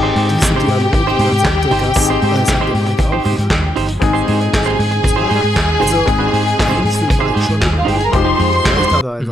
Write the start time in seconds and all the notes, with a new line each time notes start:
Already playing: C4 D#4 G4 G#4 G5
0.03 D#4 G4 C5
0.16 G#2 D#4 G4 C5, open hi-hat
0.30 muted clean electric guitar stroke, closed hi-hat
0.42 G#1, muted clean electric guitar stroke, kick, snare, clap, closed hi-hat
0.56 D#4 G4 C5
0.67 G#2, muted clean electric guitar stroke, open hi-hat
0.80 muted clean electric guitar stroke, closed hi-hat
0.93 G#1, muted clean electric guitar stroke, kick, closed hi-hat
1.07 D#4 G4 C5
1.19 G#2 D#4 G4 C5, open hi-hat
1.32 G#2, muted clean electric guitar stroke, closed hi-hat
1.44 D#2, muted clean electric guitar stroke, kick, snare, clap, closed hi-hat
1.58 muted clean electric guitar stroke
1.71 G1 D#4 G4 C5, open hi-hat
1.84 muted clean electric guitar stroke, closed hi-hat
1.95 G#1 C4 D#4 G4 G#4, muted clean electric guitar stroke, kick, closed hi-hat
2.10 D#4 G4 C5
2.22 G#2 D#4 G4 C5, open hi-hat
2.35 muted clean electric guitar stroke, closed hi-hat
2.48 G#1, muted clean electric guitar stroke, kick, snare, clap, closed hi-hat
2.61 D#4 G4 C5
2.74 G#2, muted clean electric guitar stroke, open hi-hat
2.86 muted clean electric guitar stroke, closed hi-hat
2.99 G#1, muted clean electric guitar stroke, kick, closed hi-hat
3.12 D#4 G4 C5
3.24 G#2 D#4 G4 C5, open hi-hat
3.37 G#2, muted clean electric guitar stroke, closed hi-hat
3.50 D#2, muted clean electric guitar stroke, kick, snare, clap, closed hi-hat
3.63 muted clean electric guitar stroke
3.76 G1 D#4 G4 C5, open hi-hat
3.88 muted clean electric guitar stroke, closed hi-hat
4.00 G#1 G#3 C4 D#4 G#4 G#5, muted clean electric guitar stroke, kick, closed hi-hat
4.13 D#4 G4 C5
4.27 G#2 D#4 G4 C5, open hi-hat
4.41 closed hi-hat
4.53 G#1, muted clean electric guitar stroke, kick, snare, clap, closed hi-hat
4.66 D#4 G4 C5
4.78 G#2, muted clean electric guitar stroke, open hi-hat
4.91 muted clean electric guitar stroke, closed hi-hat
5.03 G#1, muted clean electric guitar stroke, kick, closed hi-hat
5.16 D#4 G4 C5
5.29 G#2 D#4 G4 C5, open hi-hat
5.42 G#2, muted clean electric guitar stroke, closed hi-hat
5.55 D#2, muted clean electric guitar stroke, kick, snare, clap, closed hi-hat
5.68 muted clean electric guitar stroke
5.80 G1 D#4 G4 C5, open hi-hat
5.92 muted clean electric guitar stroke, closed hi-hat
6.06 G#1 G#3 C4 D#4 G#4, muted clean electric guitar stroke, kick, closed hi-hat
6.19 D#4 G4 C5
6.31 G#2 D#4 G4 C5, open hi-hat
6.45 muted clean electric guitar stroke, closed hi-hat
6.58 G#1, muted clean electric guitar stroke, kick, snare, clap, closed hi-hat
6.69 D#4 G4 C5
6.83 G#2, muted clean electric guitar stroke, open hi-hat
6.95 muted clean electric guitar stroke, closed hi-hat
7.08 G#1, muted clean electric guitar stroke, kick, closed hi-hat
7.20 D#4 G4 C5
7.33 G#2 D#4 G4 C5, open hi-hat
7.47 G#2, muted clean electric guitar stroke, closed hi-hat
7.61 D#2, muted clean electric guitar stroke, kick, snare, clap, closed hi-hat
7.73 muted clean electric guitar stroke
7.79 F4 F5
7.85 G1 D#4 G4 C5 G5, open hi-hat
7.96 G#4 G#5, muted clean electric guitar stroke
8.00 closed hi-hat
8.05 A#4 A#5
8.12 F1 F3 G#3 D#4 G4 C5 C6, muted clean electric guitar stroke, kick, closed hi-hat
8.25 G#3 D#4 G4
8.38 F2 G#3 D#4 G4, open hi-hat
8.51 muted clean electric guitar stroke, closed hi-hat
8.64 F1, muted clean electric guitar stroke, kick, snare, clap, closed hi-hat
8.77 G#3 D#4 G4
8.90 F2, muted clean electric guitar stroke, open hi-hat